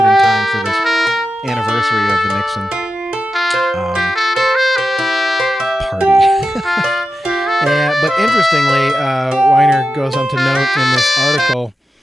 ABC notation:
X:1
M:4/4
L:1/8
Q:1/4=146
K:F
V:1 name="Cuban tres"
G B2 E2 B2 A | D2 A d2 F2 A- | A c2 F2 c2 c | E2 c e2 G2 A- |
A d2 F2 d2 c | E2 c e2 G2 A- | A c2 F2 c2 F |]
V:2 name="Muted trumpet"
G3 A B2 z A- | A6 z2 | F2 z G A A c G- | G4- G z3 |
F2 z G A c d e- | e4- e z3 | z2 F G A d2 c |]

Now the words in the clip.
it in time for this anniversary of the Nixon um, party. and, but interestingly, uh, Wiener goes on to note in this article